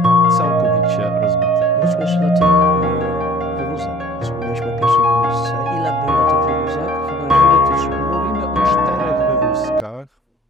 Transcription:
Already playing: F3 C#4 C#5 F5
0.04 A#2 C#6
0.24 F5
0.43 C#4 D#5
0.64 C#5
0.83 F5
1.03 D#5
1.22 F5
1.42 D#5
1.61 C#5
1.82 F3
2.01 F5
2.22 D#5
2.41 D#2 C#6
2.61 G5
2.82 C#4 F5
3.01 C#5
3.20 G5
3.40 F5
3.59 G5
3.79 F5
4.00 C#5
4.21 A#2
4.42 G5
4.62 F5
4.82 A#2 C#6
5.03 G#5
5.23 C#4 F5
5.45 C#5
5.66 G#5
5.86 F5
6.07 D#2 C#6
6.27 G5
6.47 C#4 F5
6.67 C#5
6.88 G5
7.08 F5
7.30 C#2 C#6
7.50 A#5
7.70 C#4 F5
7.91 C#5
8.13 A#5
8.35 F5
8.55 B1 C#6
8.78 A5
8.99 C#4 D#5
9.20 C#5
9.41 D#4 A5
9.64 D#5

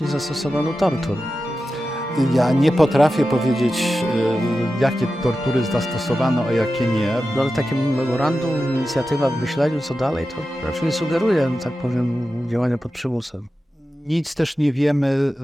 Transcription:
Already playing: F4 A4 E6
0.02 D3
0.34 G3
0.49 F3 A3 D5 D6
0.66 C6
0.81 E3 D6
0.97 E6
1.13 D3 A#3 A#4 F6
1.45 C3 D6
1.61 E6
1.77 D3 A#4 D6
2.08 E3 C6
2.25 A#5
2.40 F3 C4 A4 C6
2.57 D6
2.72 G3 E6
2.87 F6
3.04 A3 C5 D6
3.36 D5 C6
3.52 E5
3.68 F3 D#4 C5 A5
4.01 A3 D4
4.18 C4
4.34 F3 D#5 C6
4.67 G3
5.01 F3 A#3 D5 D6
5.19 D3
5.36 F6
5.53 G3
5.70 F3 C4
6.05 E3 D4
6.41 C3 F4 C5 C6
6.78 E4
6.96 D4
7.15 A2 C4 F5
7.53 A#2 D4 E5
7.75 D5
7.92 C3 E4 C5 E6
8.13 F4
8.32 G4
8.53 F4
8.74 D3 E4 A#4 G6
9.18 E3 D4
9.39 C4
9.62 F3 C4 C5 C6

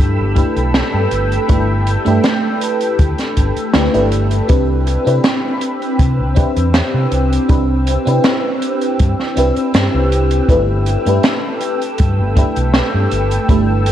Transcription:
Already playing: A3 D4 E4 G4 A4 B4 G5 B5 E6
0.00 G2
0.19 G1
0.35 A3 D4 E4 G4 B4, kick, closed hi-hat
0.57 B1, closed hi-hat
0.74 snare, closed hi-hat
0.94 G2
1.11 G1, closed hi-hat
1.32 closed hi-hat
1.48 G1 A3 D4 E4 G4 B4, kick, closed hi-hat
1.87 closed hi-hat
2.05 G2 A3 D4 E4 G4 B4, closed hi-hat
2.24 snare, closed hi-hat
2.61 closed hi-hat
2.81 closed hi-hat
2.99 D2, kick, closed hi-hat
3.18 snare, closed hi-hat
3.37 G1, kick, closed hi-hat
3.56 muted fingered electric bass stroke, closed hi-hat
3.73 D2 A3 D4 E4 G4 B4, snare, closed hi-hat
3.93 G1 A3 D4 E4 G4 B4, closed hi-hat
4.12 closed hi-hat
4.31 closed hi-hat
4.48 C2 C4 D4 E4 G4 B4 G5 B5 E6, kick, closed hi-hat
4.87 closed hi-hat
5.04 C3 C4 D4 E4 G4 B4, closed hi-hat
5.24 snare, closed hi-hat
5.61 closed hi-hat
5.82 closed hi-hat
5.99 C3, kick, closed hi-hat
6.19 C2
6.35 C4 D4 E4 G4 B4, kick, closed hi-hat
6.56 E2, closed hi-hat
6.74 snare, closed hi-hat
6.94 C3
7.12 C2, closed hi-hat
7.33 closed hi-hat
7.48 C2 C4 D4 E4 G4 B4, kick, closed hi-hat
7.87 closed hi-hat
8.05 C3 C4 D4 E4 G4 B4, closed hi-hat
8.24 snare, closed hi-hat
8.62 closed hi-hat
8.81 closed hi-hat
8.99 G2, kick, closed hi-hat
9.19 snare
9.35 C2 C4 D4 E4 G4 B4, closed hi-hat
9.56 muted fingered electric bass stroke, closed hi-hat
9.74 G2, snare, closed hi-hat
9.94 C2
10.12 closed hi-hat
10.31 closed hi-hat
10.48 G1 A3 D4 E4 G4 A4 B4 B5, kick, closed hi-hat
10.86 closed hi-hat
11.05 G2 A3 D4 E4 G4 B4, closed hi-hat
11.23 snare, closed hi-hat
11.61 closed hi-hat
11.82 closed hi-hat
11.98 G2, kick, closed hi-hat
12.19 G1
12.36 A3 D4 E4 G4 B4, kick, closed hi-hat
12.56 B1, closed hi-hat
12.74 snare, closed hi-hat
12.94 G2
13.11 G1, closed hi-hat
13.31 closed hi-hat
13.48 G1 A3 D4 E4 G4 B4, kick, closed hi-hat
13.86 closed hi-hat

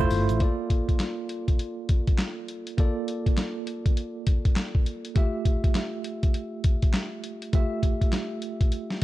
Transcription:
0.00 A3 E4 F4 C5
0.10 G1, open hi-hat, tambourine, shaker
0.29 A1, closed hi-hat, shaker
0.39 A#3 F4 A4 D5, kick, closed hi-hat
0.70 kick, closed hi-hat
0.89 kick, closed hi-hat
1.00 snare, clap, closed hi-hat
1.29 closed hi-hat
1.48 kick, closed hi-hat
1.59 closed hi-hat
1.89 kick, closed hi-hat
2.07 kick, closed hi-hat
2.18 snare, clap, closed hi-hat
2.48 closed hi-hat
2.67 closed hi-hat
2.78 A#3 F4 A4 D5, kick, closed hi-hat
3.08 closed hi-hat
3.26 kick, closed hi-hat
3.37 snare, clap, closed hi-hat
3.67 closed hi-hat
3.86 kick, closed hi-hat
3.97 closed hi-hat
4.27 kick, closed hi-hat
4.45 kick, closed hi-hat
4.56 snare, clap, closed hi-hat
4.75 kick
4.86 closed hi-hat
5.05 closed hi-hat
5.15 A3 F4 G4 E5, kick, closed hi-hat
5.45 kick, closed hi-hat
5.64 kick, closed hi-hat
5.75 snare, clap, closed hi-hat
6.04 closed hi-hat
6.23 kick, closed hi-hat
6.34 closed hi-hat
6.64 kick, closed hi-hat
6.82 kick, closed hi-hat
6.93 snare, clap, closed hi-hat
7.24 closed hi-hat
7.42 closed hi-hat
7.53 A3 F4 G4 E5, kick, closed hi-hat
7.83 kick, closed hi-hat
8.01 kick, closed hi-hat
8.12 snare, clap, closed hi-hat
8.42 closed hi-hat
8.61 kick, closed hi-hat
8.72 closed hi-hat
8.90 snare

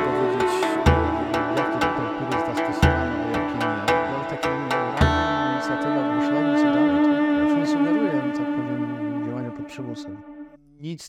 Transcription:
Already playing: D3 A3 F#4
0.40 D3 A3, frame drum
0.62 D3 A3 E4
0.86 A2 E3 D4, frame drum
0.96 E4
1.04 D4
1.13 E4
1.21 D4
1.31 A2 E3 E4, frame drum
1.40 D4
1.50 E4
1.57 A2 E3 D4
1.68 E4
1.78 A2 E3 D4
1.83 E4, frame drum
1.96 D4
2.04 E4
2.11 D4
2.22 E4
2.30 A2 E3 D4, frame drum
2.38 E4
2.48 D4
2.57 A2 E3 E4
2.68 D4
2.77 E4
2.82 A2 E3, frame drum
2.87 D4
2.97 E4
3.08 D4
3.34 A2 E3, frame drum
3.61 A2 E3
3.88 A2 E3, frame drum
4.43 A2 E3, frame drum
4.71 A2 E3
4.97 D3 A3, frame drum
5.02 D4

